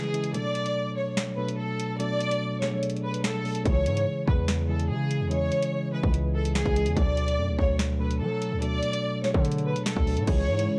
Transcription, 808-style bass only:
3.65 C#2
3.86 G#2
4.28 E2
4.90 C#3
5.21 E2
6.03 C#2
6.66 C#2
6.86 E2
6.97 D2
7.38 F#2
7.48 D2
7.59 D2
8.21 F#3
8.52 D2
9.34 D3
9.97 D2
10.17 A2
10.27 C#2
10.48 G#2

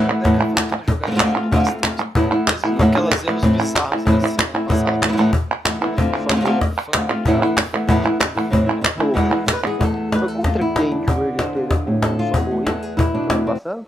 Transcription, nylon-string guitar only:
0.09 E3 A3 B3 E4
0.24 E2 A2 E3 A3 B3 E4
0.39 E3 A3 B3 E4
0.55 E3 A3 B3 E4
0.72 muted nylon-string guitar stroke
0.88 muted nylon-string guitar stroke
1.07 D3 A3 C4 F4
1.11 D3 A3 C4 F4
1.16 D3 A3 C4 F4
1.20 D3 A3 C4 F4
1.36 A3 C4 F4
1.52 D3 A3 C4 F4
1.67 A3 C4 F4
1.83 A3 C4 F4
1.99 muted nylon-string guitar stroke
2.15 E2 A2 E3 A3 B3 E4
2.32 E3 A3 B3 E4
2.48 muted nylon-string guitar stroke
2.64 E3 A3 B3 E4
2.79 E2 A2 E3 A3 B3 E4
2.96 E3 A3 B3 E4
3.11 muted nylon-string guitar stroke
3.27 E3 A3 B3 E4
3.42 A2 E3 A3 C4 E4
3.60 A3 C4 E4
3.75 muted nylon-string guitar stroke
3.92 A3 C4 E4
4.05 A2 E3 A3 C4 E4
4.22 A3 C4 E4
4.38 muted nylon-string guitar stroke
4.54 A3 C4 E4
4.68 E2 A2 E3 A3 B3 E4
5.04 A2 E3 A3 B3 E4
5.08 A2 E3 A3 B3 E4
5.13 A2 E3 A3 B3 E4
5.17 E2 A2 E3 A3 B3 E4
5.33 muted nylon-string guitar stroke
5.65 E3 A3 B3 E4
5.81 E3 A3 B3 E4
5.97 D3 A3 C4 F4
6.31 D3 A3 C4 F4
6.36 D3 A3 C4 F4
6.41 D3 A3 C4 F4
6.45 D3 A3 C4 F4
6.61 muted nylon-string guitar stroke
6.94 D3 A3 C4 F4
7.10 A3 C4 F4
7.26 E2 A2 E3 A3 B3 E4
7.42 E3 A3 B3 E4
7.58 muted nylon-string guitar stroke
7.73 E3 A3 B3 E4
7.87 E2 A2 E3 A3 B3 E4
8.05 E3 A3 B3 E4
8.20 muted nylon-string guitar stroke
8.35 E3 A3 B3 E4
8.51 A2 E3 A3 C4 E4
8.66 A3 C4 E4
8.81 muted nylon-string guitar stroke
8.98 A3 C4 E4
9.14 E2 B2 E3 G#3 B3 E4
9.30 E3 G#3 B3 E4
9.46 muted nylon-string guitar stroke
9.53 B4
9.63 E3 G#3 B3 E4 G#4
9.79 E2 A3 B3
9.84 A4
9.96 B3
10.12 A3 B4
10.28 A4
10.45 F4
10.60 E2 E4
10.92 D4
11.07 D3
11.40 D4 C5
11.56 F4
11.87 A2
12.04 A4
12.19 F4
12.35 E2 G#4
12.51 A3
12.66 E3 A4
12.82 G#4
12.97 E4
13.14 B2 D4
13.31 A3
13.47 C4

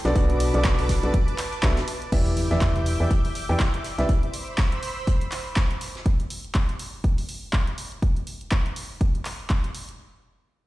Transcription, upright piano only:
0.05 B2 D4 F#4 A4 B4 D5
0.15 B2 A4 B4
0.54 B2 D4 F#4 A4 B4 D5
1.03 B2 D4 F#4 A4 B4 D5
1.63 B2 D4 F#4 A4 B4 E5
2.12 E3 E4 G4 B4 D5 E5
2.51 E3 E4 G4 B4 D5 E5
3.00 E3 E4 G4 B4 D5 E5
3.49 E3 E4 G4 B4 D5 G5
3.98 C3 E4 G4 B4 D5 E5

